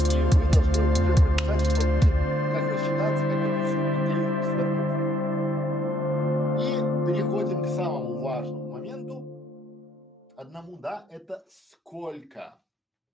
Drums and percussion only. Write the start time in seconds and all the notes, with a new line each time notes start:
0.05 closed hi-hat
0.10 closed hi-hat
0.32 kick, closed hi-hat
0.53 kick, closed hi-hat
0.74 closed hi-hat
0.95 closed hi-hat
1.17 kick, closed hi-hat
1.38 finger snap, closed hi-hat
1.59 closed hi-hat
1.65 closed hi-hat
1.70 closed hi-hat
1.75 closed hi-hat
1.80 closed hi-hat
2.02 kick, closed hi-hat